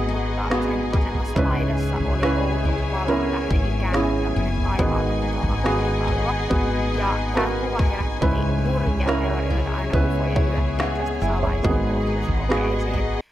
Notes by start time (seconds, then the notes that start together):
Already playing: G#1 G#2 B3 F#4 G#4 A#4 D#5 F#5 G#5
0.08 D#4
0.50 B3 F#4 G#4, snare
0.93 D#4, kick
1.15 floor tom
1.36 C#2 G#2 C#3 C#4 E4 B4 C#5 E5, kick, floor tom
1.80 E4
2.00 C#2, floor tom
2.22 C#4 E4 G#4 B4, snare
2.65 E4, floor tom
3.07 B3 C#4 E4 A#4
3.50 G#1 E4, kick
3.92 B3 C#4 E4 G#4, snare
4.36 F#1 E4
4.58 floor tom
4.79 G#1 G#2 D#3 B3 F#4 G#4 D#5 F#5, kick, floor tom
5.22 D#4
5.43 G#1, floor tom
5.64 B3 F#4 G#4, snare
6.07 D#4, floor tom
6.50 G#1 B3 F#4 G#4, kick
6.94 D#4
7.36 B3 F#4 A#4, snare
7.79 D#4, kick
8.00 floor tom
8.21 C#2 G#2 C#3 C#4 E4 G#4 B4 C#5 E5, kick, floor tom
8.65 E4
8.86 C#2, floor tom
9.06 C#4 E4 G#4 A#4, snare
9.50 E4, floor tom
9.92 C#2 B3 C#4 E4 B4, kick
10.36 E4 C#5, kick
10.58 floor tom
10.79 B3 E5, snare
11.00 G#5
11.22 F#1 E4 E5 G#5
11.43 C#5, floor tom
11.63 G#1 G#2 D#3 A#3 F#4 G#4 D#5 F#5, kick, floor tom
11.69 B3
12.07 D#4
12.28 G#1, floor tom
12.49 B3 F#4 G#4, snare
12.93 D#4, floor tom